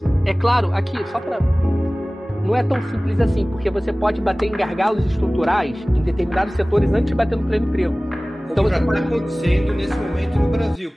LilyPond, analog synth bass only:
\new Staff \with { instrumentName = "Analog synth bass" } { \clef bass \time 4/4 \key cis \minor \tempo 4 = 67 fis,4 r8 e,8 r8 gis,8 r16 fis,16 b,,8~ | b,,4 r8 cis,8 r8 b,,8 r16 dis,16 cis,8~ | cis,4 r8 cis,8 r8 b,,8 r16 dis,16 dis,8 | }